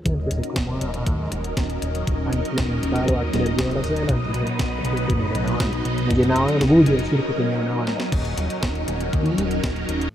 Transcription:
<<
  \new Staff \with { instrumentName = "String machine" } { \time 4/4 \key ees \minor \tempo 4 = 119 << { <ges ees' ees''>1~ | <ges ees' ees''>1~ | <ges ees' ees''>1~ | <ges ees' ees''>1 |
<ges ees' ees''>1 | } \\ { <des' bes'>1~ | <des' bes'>1 | <b b'>1 | <des' bes'>1 |
<des' bes'>1 | } >> }
  \new Staff \with { instrumentName = "Analog synth bass" } { \clef bass \time 4/4 \key ees \minor ees,,8 ees,,8 ees,,8 ees,,8 ees,8 ees,,8 ees,,8 ees,,8 | ees,,8 ees,,8 ees,,8 ees,,8 ees,8 ees,,8 ees,,8 ees,,8 | b,,8 b,,8 b,,8 b,,8 fis,,8 b,,8 b,,8 b,,8 | ges,,8 ges,,8 ges,,8 ges,,8 r2 |
ees,,8 ees,,8 ees,,8 ees,,8 ees,8 ees,,8 ees,,8 ees,,8 | }
  \new DrumStaff \with { instrumentName = "Drums" } \drummode { \time 4/4 <hh bd>8 hh16 hh16 <hh bd sn>8 hh16 hh16 <hh bd>8 hh16 hh16 <hh bd sn>16 hh16 hh16 hh16 | <hh bd>8 hh16 hh16 <hh bd sn>8 hh16 hh16 <hh bd>8 <hh sn>16 hh16 <hh bd sn>16 hh16 hh16 hh16 | <hh bd>8 hh16 hh16 <hh bd sn>8 hh16 hh16 <hh bd>8 hh16 hh16 <hh bd sn>16 hh16 hh16 hh16 | <hh bd>16 hh16 hh16 hh16 <hh bd sn>8 hh16 hh16 r4 r8 sn16 sn16 |
<cymc hh bd>16 hh16 hh16 hh16 <hh bd sn>16 hh16 hh16 hh16 <hh bd>16 hh16 hh16 hh16 <hh bd sn>16 hh16 hh16 hh16 | }
>>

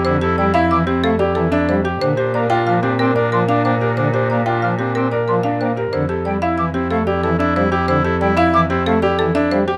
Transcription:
<<
  \new Staff \with { instrumentName = "Flute" } { \time 6/4 \key f \major \tempo 4 = 184 r4 g''8 r8 d'''8 r8 f''8 r8 a''8 r8 f''8 r8 | r4 bes''8 r8 f'''8 r8 g''8 r8 c'''8 r8 g''8 r8 | r4 bes''8 r8 f'''8 r8 g''8 r8 c'''8 r8 g''8 r8 | r4 g''8 r8 d'''8 r8 f''8 r8 a''8 r8 f''8 r8 |
r4 g''8 r8 d'''8 r8 f''8 r8 a''8 r8 f''8 r8 | }
  \new Staff \with { instrumentName = "Marimba" } { \time 6/4 \key f \major c''8 g'8 d''8 f''8 e''8 g'8 a'8 d''8 a'8 e''8 c''8 g'8 | c''8 g'8 d''8 g''8 f''8 g'8 bes'8 d''8 bes'8 f''8 c''8 g'8 | c''8 g'8 d''8 g''8 f''8 g'8 bes'8 d''8 bes'8 f''8 c''8 g'8 | c''8 g'8 d''8 f''8 e''8 g'8 a'8 d''8 a'8 e''8 c''8 g'8 |
c''8 g'8 d''8 f''8 e''8 g'8 a'8 d''8 a'8 e''8 c''8 g'8 | }
  \new Staff \with { instrumentName = "Grand piano" } { \time 6/4 \key f \major r8 a'8 r8 e'8 r8 c'8 r8 g'8 r8 d'8 r8 g'8 | r8 c''8 r8 f'8 r8 c'8 r8 bes'8 r8 d'8 r8 bes'8 | r8 c''8 r8 f'8 r8 c'8 r8 bes'8 r8 d'8 r8 bes'8 | r8 a'8 r8 e'8 r8 c'8 r8 g'8 r8 d'8 r8 g'8 |
r8 a'8 r8 e'8 r8 c'8 r8 g'8 r8 d'8 r8 g'8 | }
  \new Staff \with { instrumentName = "Oboe" } { \time 6/4 \key f \major e'8 e'8 e'8 e'8 e'8 e'8 e'8 e'8 e'8 e'8 e'8 r8 | d'8 d'8 d'8 d'8 d'8 d'8 d'8 d'8 d'8 d'8 d'8 d'8 | d'8 d'8 d'8 d'8 d'8 d'8 d'8 d'8 d'8 d'8 d'8 r8 | e'8 e'8 e'8 e'8 e'8 e'8 e'8 e'8 e'8 e'8 e'8 e'8 |
e'8 e'8 e'8 e'8 e'8 e'8 e'8 e'8 e'8 e'8 e'8 r8 | }
  \new Staff \with { instrumentName = "Pipe organ" } { \clef bass \time 6/4 \key f \major d8 r8 g8 r8 e8 r8 a8 r8 e8 r8 g8 r8 | d8 r8 bes8 r8 f8 r8 c'8 r8 f8 r8 bes8 r8 | d8 r8 bes8 r8 f8 r8 c'8 r8 f8 r8 bes8 r8 | d8 r8 g8 r8 e8 r8 a8 r8 e8 r8 g8 r8 |
d8 r8 g8 r8 e8 r8 a8 r8 e8 r8 g8 r8 | }
  \new Staff \with { instrumentName = "Cello" } { \clef bass \time 6/4 \key f \major f,1. | bes,1.~ | bes,1. | f,1.~ |
f,1. | }
>>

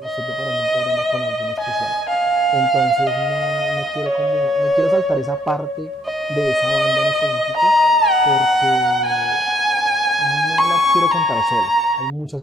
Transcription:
\new Staff \with { instrumentName = "Violin" } { \time 3/4 \key ees \dorian \tempo 4 = 60 ees''4. aes''8 f''4 | ees''4 des''4. r8 | ees''4. bes''8 ges''4 | aes''4. des'''8 bes''4 | }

